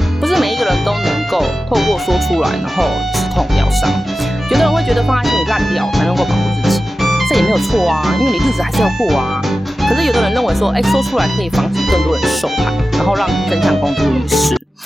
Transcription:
0.00 upright bass E2, steel-string acoustic guitar D3 G#3 B3 E4 G#4, brush sweep
0.23 fiddle D5
0.34 steel-string acoustic guitar D3 G#3 B3 E4 G#4, fiddle G5, snare, hi-hat pedal
0.57 snare
0.69 upright bass A1, steel-string acoustic guitar C#3 E3 A3 C#4 G4, brush sweep, snare
0.92 fiddle F5
1.03 steel-string acoustic guitar C#3 E3 A3 C#4 G4, snare, hi-hat pedal
1.27 snare
1.39 upright bass E1, steel-string acoustic guitar C#3 E3 A3 C#4 G4, fiddle E5, brush sweep, snare
1.74 steel-string acoustic guitar C#3 E3 A3 C#4 G4, fiddle G5, snare, hi-hat pedal
1.97 fiddle F#5, snare
2.09 upright bass D2, steel-string acoustic guitar D3 F#3 A3 D4 F#4, brush sweep, snare
2.33 fiddle E5
2.44 steel-string acoustic guitar D3 F#3 A3 D4 F#4, snare, hi-hat pedal
2.66 fiddle D5, snare
2.79 upright bass A1, steel-string acoustic guitar D3 F#3 A3 D4 F#4, fiddle F#5, brush sweep, snare
3.14 steel-string acoustic guitar D3 F#3 A3 D4 F#4, snare, hi-hat pedal
3.36 kick, snare
3.49 upright bass G1, steel-string acoustic guitar D3 F#3 B3 D4 G4, fiddle G5, brush sweep, snare
3.71 fiddle F#5
3.83 upright bass C2, steel-string acoustic guitar D3 F#3 B3 D4 G4, snare, hi-hat pedal
4.06 fiddle E5, snare
4.18 upright bass B1, steel-string acoustic guitar D3 F#3 B3 D4 G4, brush sweep, snare
4.40 fiddle D5
4.53 upright bass A1, steel-string acoustic guitar D3 F#3 B3 D4 G4, fiddle F#5, snare, hi-hat pedal
4.76 snare
4.88 upright bass G#1, steel-string acoustic guitar D3 G#3 B3 E4 G#4, brush sweep, snare
5.23 upright bass D2, steel-string acoustic guitar D3 G#3 B3 E4 G#4, fiddle B5, snare, hi-hat pedal
5.46 fiddle A5, snare
5.58 upright bass C2, steel-string acoustic guitar D3 G#3 B3 E4 G#4, brush sweep, snare
5.81 fiddle G#5
5.93 upright bass B1, steel-string acoustic guitar D3 G#3 B3 E4 G#4, snare, hi-hat pedal
6.15 fiddle F#5, snare
6.28 upright bass A1, steel-string acoustic guitar E3 G3 C4 E4 A4, fiddle G5, brush sweep, snare
6.63 steel-string acoustic guitar E3 G3 C4 E4 A4, snare, hi-hat pedal
6.86 snare
6.98 upright bass B1, steel-string acoustic guitar E3 G3 C4 E4 A4, fiddle D6, brush sweep, snare
7.20 fiddle C6
7.33 upright bass C2, steel-string acoustic guitar E3 G3 C4 E4 A4, snare, hi-hat pedal
7.55 fiddle B5, snare
7.68 upright bass D2, steel-string acoustic guitar D3 F#3 A3 D4 F#4, brush sweep, snare
7.91 fiddle A5
8.03 steel-string acoustic guitar D3 F#3 A3 D4 F#4, fiddle C6, snare, hi-hat pedal
8.25 snare
8.38 upright bass A1, steel-string acoustic guitar D3 F#3 A3 D4 F#4, brush sweep, snare
8.73 steel-string acoustic guitar D3 F#3 A3 D4 F#4, fiddle A5, snare, hi-hat pedal
9.08 upright bass G1, steel-string acoustic guitar D3 F#3 B3 D4 G4, fiddle G5, brush sweep, snare
9.43 steel-string acoustic guitar D3 F#3 B3 D4 G4, snare, hi-hat pedal
9.65 snare
9.78 upright bass D2, steel-string acoustic guitar D3 F#3 B3 D4 G4, fiddle A5, brush sweep, snare
10.13 steel-string acoustic guitar D3 F#3 B3 D4 G4, fiddle G5, snare, hi-hat pedal
10.35 snare
10.48 upright bass C2, steel-string acoustic guitar C3 G3 B3 E4 G4, brush sweep, snare
10.83 steel-string acoustic guitar C3 G3 B3 E4 G4, fiddle B5, snare, hi-hat pedal
11.05 snare
11.17 upright bass B1, steel-string acoustic guitar C3 G3 B3 E4 G4, fiddle B5, brush sweep, snare
11.53 upright bass C2, steel-string acoustic guitar C3 G3 B3 E4 G4, snare, hi-hat pedal
11.75 fiddle B5, snare
11.87 upright bass D2, steel-string acoustic guitar D3 A3 C4 F#4 A4, fiddle C6, brush sweep, snare
12.10 fiddle B5
12.22 steel-string acoustic guitar D3 A3 C4 F#4 A4, fiddle A5, snare, hi-hat pedal
12.45 fiddle G5, snare
12.57 upright bass A1, steel-string acoustic guitar D3 A3 C4 F#4 A4, fiddle F#5, brush sweep, snare
12.79 fiddle A4, kick
12.92 steel-string acoustic guitar D3 A3 C4 F#4 A4, fiddle C5, snare, hi-hat pedal
13.14 fiddle E5, snare
13.27 upright bass G1, steel-string acoustic guitar D3 F#3 B3 D4 G4, fiddle F#5, brush sweep, snare
13.49 fiddle E5
13.62 steel-string acoustic guitar D3 F#3 B3 D4 G4, fiddle D#5, snare, hi-hat pedal
13.84 fiddle E5, snare
13.96 upright bass D2, steel-string acoustic guitar D3 F#3 B3 D4 G4, brush sweep, snare
14.31 steel-string acoustic guitar D3 F#3 B3 D4 G4, hollow-body jazz guitar A4, hi-hat pedal, high tom
14.43 high tom
14.52 hollow-body jazz guitar F#4

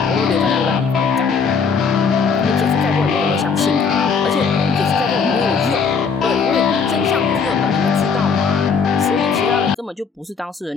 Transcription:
Already playing: overdriven electric guitar C2 G2 C3 G3 E4
0.14 overdriven electric guitar G2 C3 G3 E4
0.29 overdriven electric guitar C3 G3 E4
0.46 overdriven electric guitar C2 G2 C3 G3 E4
0.78 muted overdriven electric guitar stroke
0.95 overdriven electric guitar C3 G3 E4
1.29 overdriven electric guitar C3 G3 E4
1.45 overdriven electric guitar G2 C3 G3 E4
1.77 overdriven electric guitar C2 G2 C3 G3 E4
1.94 overdriven electric guitar C3 G3 E4
2.09 overdriven electric guitar G2 C3 G3 E4
2.27 overdriven electric guitar C3 G3 E4
2.42 overdriven electric guitar G2 D3 G3 B3 D4 G4
2.75 overdriven electric guitar G3 B3 D4 G4
2.91 overdriven electric guitar G3 B3 D4 G4
3.08 overdriven electric guitar G2 D3 G3 B3 D4 G4
3.42 muted overdriven electric guitar stroke
3.58 overdriven electric guitar G3 B3 D4 G4
3.90 overdriven electric guitar G3 B3 D4 G4
4.07 overdriven electric guitar G3 B3 D4 G4
4.40 overdriven electric guitar G2 D3 G3 B3 D4 G4
4.57 overdriven electric guitar G3 B3 D4 G4
4.73 overdriven electric guitar G3 B3 D4 G4
4.89 overdriven electric guitar G3 B3 D4 G4
5.06 overdriven electric guitar C2 G2 C3 G3 E4
5.39 overdriven electric guitar G2 C3 G3 E4
5.56 overdriven electric guitar C3 G3 E4
5.72 overdriven electric guitar C2 G2 C3 G3 E4
6.05 muted overdriven electric guitar stroke
6.22 overdriven electric guitar C3 G3 E4
6.53 overdriven electric guitar C3 G3 E4
6.70 overdriven electric guitar G2 C3 G3 E4
7.03 overdriven electric guitar C2 G2 C3 G3 E4
7.20 overdriven electric guitar C3 G3 E4
7.37 overdriven electric guitar G2 C3 G3 E4
7.53 overdriven electric guitar C3 G3 E4
7.70 overdriven electric guitar G2 D3 G3 B3 D4 G4
8.02 overdriven electric guitar G3 B3 D4 G4
8.18 overdriven electric guitar G3 B3 D4 G4
8.35 overdriven electric guitar G2 D3 G3 B3 D4 G4
8.69 muted overdriven electric guitar stroke
8.85 overdriven electric guitar G3 B3 D4 G4
9.18 overdriven electric guitar G3 B3 D4 G4
9.35 overdriven electric guitar G3 B3 D4 G4
9.67 overdriven electric guitar G2 D3 G3 B3 D4 G4

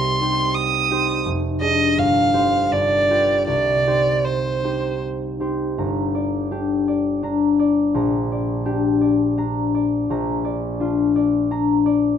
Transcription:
Already playing: harp C2 D#4 G4 C5, violin C6
0.21 harp D#4 G4 C5
0.54 violin D#6
0.91 harp D#4 G4 C5
1.26 harp F1
1.61 harp D4 G#4 D5, violin D#5
1.97 harp G1, violin F5
2.33 harp D#4 G4 C5
2.72 harp G1, violin D5
3.10 harp F4 G4 B4
3.47 harp C2, violin D5
3.86 harp D#4 G4 C5
4.25 violin C5
4.64 harp D#4 G4 C5
5.40 harp D#4 G4 C5
5.78 harp G1 A#5
6.15 harp D5
6.51 harp D4 G4
6.88 harp D5
7.23 harp D4 A#5
7.59 harp D5
7.94 harp A#1 A#5
8.32 harp D5
8.65 harp D4 G4
9.01 harp D5
9.38 harp D4 A#5
9.74 harp D5
10.10 harp A#1 A#5
10.45 harp D5
10.80 harp D4 F4
11.16 harp D5
11.51 harp D4 A#5
11.86 harp D5

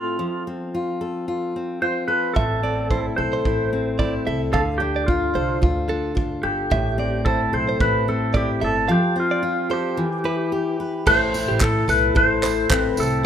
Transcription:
Already playing: steel-string acoustic guitar A2 C4 A4, electric slide guitar F4
0.19 steel-string acoustic guitar F3
0.47 steel-string acoustic guitar C4
0.75 steel-string acoustic guitar F4
1.01 steel-string acoustic guitar A4
1.28 steel-string acoustic guitar F4
1.56 steel-string acoustic guitar C4
1.82 steel-string acoustic guitar F4, electric slide guitar C5
2.08 steel-string acoustic guitar A4, electric slide guitar B4
2.34 upright bass A1, steel-string acoustic guitar A2, electric slide guitar A4, clean electric guitar E5, kick
2.63 steel-string acoustic guitar C4, clean electric guitar D5
2.91 steel-string acoustic guitar E4, clean electric guitar C5, kick
3.16 upright bass B1, steel-string acoustic guitar A4, electric slide guitar C5
3.33 clean electric guitar C5
3.45 upright bass A1, steel-string acoustic guitar E4, kick
3.73 steel-string acoustic guitar C4
3.99 steel-string acoustic guitar E4, clean electric guitar D5, kick
4.27 upright bass C2, steel-string acoustic guitar A4, clean electric guitar E5
4.53 upright bass D2, steel-string acoustic guitar D3, electric slide guitar A4, clean electric guitar F5, kick
4.78 steel-string acoustic guitar D4, electric slide guitar G4
4.96 clean electric guitar D5
5.06 electric slide guitar F4, steel-string acoustic guitar F4, kick
5.35 upright bass C2, steel-string acoustic guitar A4, clean electric guitar C5
5.62 upright bass D2, steel-string acoustic guitar F4, kick
5.89 steel-string acoustic guitar D4, clean electric guitar A4
6.15 steel-string acoustic guitar F4, kick
6.43 upright bass G1, electric slide guitar G4, steel-string acoustic guitar A4
6.71 upright bass A1, steel-string acoustic guitar A2, clean electric guitar E5, kick
6.98 steel-string acoustic guitar C4, clean electric guitar D5
7.25 steel-string acoustic guitar E4, electric slide guitar A4, clean electric guitar C5, kick
7.53 upright bass B1, steel-string acoustic guitar A4, electric slide guitar C5
7.69 clean electric guitar C5
7.80 upright bass A1, steel-string acoustic guitar E4, electric slide guitar B4, kick
8.08 steel-string acoustic guitar C4, electric slide guitar A4
8.34 steel-string acoustic guitar E4, electric slide guitar G4, clean electric guitar D5, kick
8.61 upright bass G1, steel-string acoustic guitar A4, electric slide guitar A4, clean electric guitar E5
8.88 steel-string acoustic guitar F3, electric slide guitar G4, clean electric guitar F5
9.16 steel-string acoustic guitar C4
9.20 electric slide guitar F4
9.31 clean electric guitar D5
9.43 steel-string acoustic guitar F4
9.70 electric slide guitar G4, steel-string acoustic guitar A4, clean electric guitar C5
9.97 steel-string acoustic guitar E3
10.24 steel-string acoustic guitar E4, clean electric guitar B4
10.52 steel-string acoustic guitar G4
10.80 steel-string acoustic guitar B4
11.06 upright bass A1, steel-string acoustic guitar A2 A4, clean electric guitar A4, electric slide guitar C5, kick, crash
11.34 steel-string acoustic guitar E4, tambourine
11.48 upright bass A1, clean electric guitar G4
11.60 steel-string acoustic guitar A4, electric slide guitar A4, kick, clap
11.88 upright bass B1, steel-string acoustic guitar E4, clean electric guitar A4, electric slide guitar B4, tambourine
12.15 upright bass A1, steel-string acoustic guitar A4, electric slide guitar C5, kick
12.43 steel-string acoustic guitar E4, clean electric guitar C5, clap, tambourine
12.70 upright bass A1, steel-string acoustic guitar C4, electric slide guitar B4, kick, clap
12.97 upright bass C2, steel-string acoustic guitar E4, electric slide guitar A4, tambourine

